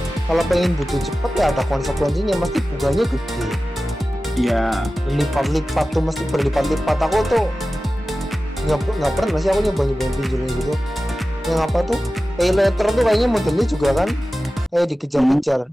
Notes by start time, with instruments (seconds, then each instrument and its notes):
Already playing: ambient pad F3 C4 D#4 G4 A4, grand piano A3 D#4 F4 C5, soft synth lead C5, synth bell C6, downlifter
0.05 closed hi-hat, tambourine
0.16 synth pluck F4 F5, soft synth lead A4, synth bell A5, kick, closed hi-hat, tambourine
0.29 high conga
0.40 analog synth bass F1, synth pluck A4 A5, finger snap, open hi-hat, tambourine, low conga
0.53 closed hi-hat, tambourine
0.64 synth pluck F3 F4, kick, clap, closed hi-hat, tambourine
0.88 analog synth bass F1, synth pluck F4 F5, soft synth lead G4, synth bell G5, open hi-hat, tambourine
1.01 closed hi-hat, tambourine, high conga, low conga
1.13 ambient pad D#3 F4 A#4, grand piano G3 D#4 F4 A#4, synth pluck F4 F5, kick, closed hi-hat, tambourine
1.25 tambourine
1.36 analog synth bass D#1, soft synth lead G4, synth pluck A#4 A#5, synth bell G5, open hi-hat, tambourine
1.49 grand piano G3 D#4 F4 A#4, closed hi-hat, tambourine
1.60 synth pluck F3 F4, kick, clap, closed hi-hat, tambourine
1.84 analog synth bass D#1, synth pluck A4 A5, clap, open hi-hat, tambourine
1.97 closed hi-hat, tambourine, low conga
2.08 synth pluck F4 F5, kick, closed hi-hat, tambourine
2.33 analog synth bass D#1, synth pluck A#4 A#5, finger snap, open hi-hat, tambourine
2.45 closed hi-hat, tambourine
2.56 synth pluck F3 F4, kick, clap, closed hi-hat, tambourine
2.70 high conga
2.80 analog synth bass D#1, synth pluck F4 F5, open hi-hat, tambourine
2.93 closed hi-hat, tambourine
3.04 grand piano A#3 D4 F4 A#4, ambient pad D4, synth pluck F4 F5, soft synth lead A#4, synth bell A#5, kick, closed hi-hat, tambourine
3.17 tambourine
3.28 analog synth bass A#1, synth pluck A#4 A#5, open hi-hat, tambourine
3.41 grand piano A#3 D4 F4 A#4, closed hi-hat, tambourine
3.52 synth pluck F3 F4, kick, clap, closed hi-hat, tambourine
3.76 analog synth bass A#1, synth pluck A4 A5, open hi-hat, tambourine
3.88 closed hi-hat, tambourine
4.00 synth pluck F4 F5, soft synth lead G4, synth bell G5, kick, closed hi-hat, tambourine
4.13 high conga
4.24 analog synth bass A#1, synth pluck A#4 A#5, finger snap, open hi-hat, tambourine, low conga
4.37 closed hi-hat, tambourine
4.48 synth pluck F3 F4, kick, clap, closed hi-hat, tambourine
4.72 analog synth bass A#1, soft synth lead F4, synth pluck F4 F5, synth bell F5, open hi-hat, tambourine
4.85 closed hi-hat, tambourine, high conga, low conga
4.96 ambient pad G3 C4 D#4, grand piano G3 C4 D#4 C5, synth pluck F4 F5, kick, closed hi-hat, tambourine
5.10 tambourine
5.20 analog synth bass C2, soft synth lead D#4, synth pluck A#4 A#5, synth bell D#5, open hi-hat, tambourine
5.33 grand piano G3 C4 D#4 C5, finger snap, closed hi-hat, tambourine
5.44 synth pluck F3 F4, kick, clap, closed hi-hat, tambourine
5.68 analog synth bass C2, synth pluck A4 A5, clap, open hi-hat, tambourine
5.81 closed hi-hat, tambourine, low conga
5.92 synth pluck F4 F5, kick, closed hi-hat, tambourine
6.16 analog synth bass C2, synth pluck A#4 A#5, finger snap, open hi-hat, tambourine
6.29 closed hi-hat, tambourine
6.40 synth pluck F3 F4, kick, clap, closed hi-hat, tambourine
6.53 grand piano G3 C4 D#4 C5, tambourine, high conga
6.64 analog synth bass G1, synth pluck F4 F5, open hi-hat, tambourine
6.77 closed hi-hat, tambourine
6.88 ambient pad F3 G4 A4, grand piano A3 D#4 F4 C5, synth pluck F4 F5, soft synth lead C5, synth bell C6, kick, closed hi-hat, tambourine
7.01 tambourine
7.12 analog synth bass F1, synth pluck A4 A5, open hi-hat, tambourine
7.25 grand piano A3 D#4 F4 C5, closed hi-hat, tambourine
7.36 synth pluck F3 F4, kick, clap, closed hi-hat, tambourine
7.61 analog synth bass F1, synth pluck A4 A5, open hi-hat, tambourine
7.73 closed hi-hat, tambourine
7.84 synth pluck F4 F5, soft synth lead A4, synth bell A5, kick, closed hi-hat, tambourine
7.97 high conga
8.08 analog synth bass F1, synth pluck A4 A5, finger snap, open hi-hat, tambourine, low conga
8.21 closed hi-hat, tambourine
8.32 synth pluck F3 F4, kick, clap, closed hi-hat, tambourine
8.56 analog synth bass F1, soft synth lead G4, synth pluck F5 F6, synth bell G5, open hi-hat, tambourine
8.68 closed hi-hat, tambourine, high conga, low conga
8.80 ambient pad D#3 F4 A#4, grand piano G3 D#4 F4 A#4, synth pluck F4 F5, kick, closed hi-hat, tambourine
8.93 tambourine
9.04 analog synth bass D#1, soft synth lead G4, synth pluck A#4 A#5, synth bell G5, open hi-hat, tambourine
9.17 grand piano G3 D#4 F4 A#4, closed hi-hat, tambourine
9.28 synth pluck F3 F4, kick, clap, closed hi-hat, tambourine
9.52 analog synth bass D#1, synth pluck A4 A5, clap, open hi-hat, tambourine
9.65 closed hi-hat, tambourine, low conga
9.77 synth pluck F4 F5, kick, closed hi-hat, tambourine
10.01 analog synth bass D#1, synth pluck A#4 A#5, finger snap, open hi-hat, tambourine
10.13 closed hi-hat, tambourine
10.24 synth pluck F3 F4, kick, clap, closed hi-hat, tambourine
10.38 high conga
10.48 analog synth bass D#1, synth pluck F5 F6, open hi-hat, tambourine
10.61 closed hi-hat, tambourine
10.72 grand piano A#3 D4 F4 A#4, ambient pad D4, synth pluck F4 F5, soft synth lead A#4, synth bell A#5, kick, closed hi-hat, tambourine
10.86 tambourine
10.96 analog synth bass A#1, synth pluck A#4 A#5, open hi-hat, tambourine
11.09 grand piano A#3 D4 F4 A#4, closed hi-hat, tambourine
11.20 synth pluck F3 F4, kick, clap, closed hi-hat, tambourine
11.44 analog synth bass A#1, synth pluck A4 A5, open hi-hat, tambourine
11.57 closed hi-hat, tambourine
11.68 synth pluck F4 F5, soft synth lead G4, synth bell G5, kick, closed hi-hat, tambourine
11.81 high conga
11.93 analog synth bass A#1, synth pluck A#4 A#5, finger snap, open hi-hat, tambourine, low conga
12.04 closed hi-hat, tambourine
12.16 synth pluck F3 F4, kick, clap, closed hi-hat, tambourine
12.41 analog synth bass A#1, soft synth lead F4, synth pluck F5 F6, synth bell F5, open hi-hat, tambourine
12.53 closed hi-hat, tambourine, high conga, low conga
12.64 grand piano G3 C4 D#4 C5, ambient pad G3 C4 D#4, synth pluck F4 F5, kick, closed hi-hat, tambourine
12.77 tambourine
12.88 analog synth bass C2, soft synth lead D#4, synth pluck A#4 A#5, synth bell D#5, open hi-hat, tambourine
13.01 grand piano G3 C4 D#4 C5, finger snap, closed hi-hat, tambourine
13.12 synth pluck F3 F4, kick, clap, closed hi-hat, tambourine
13.24 tambourine
13.36 analog synth bass C2, synth pluck A4 A5, clap, open hi-hat, tambourine
13.49 closed hi-hat, tambourine, low conga
13.61 synth pluck F4 F5, kick, closed hi-hat, tambourine
13.74 tambourine
13.85 analog synth bass G1, synth pluck D#4 D#5, finger snap, open hi-hat, tambourine
13.97 closed hi-hat, tambourine
14.08 synth pluck F5 F6, kick, clap, closed hi-hat, tambourine
14.21 tambourine, high conga
14.33 analog synth bass C2, synth pluck C5 C6, open hi-hat, tambourine, high conga
14.45 finger snap, closed hi-hat, tambourine
14.56 grand piano A3 D#4 F4 C5, synth pluck F4 F5, soft synth lead C5, synth bell C6, kick, closed hi-hat, tambourine, crash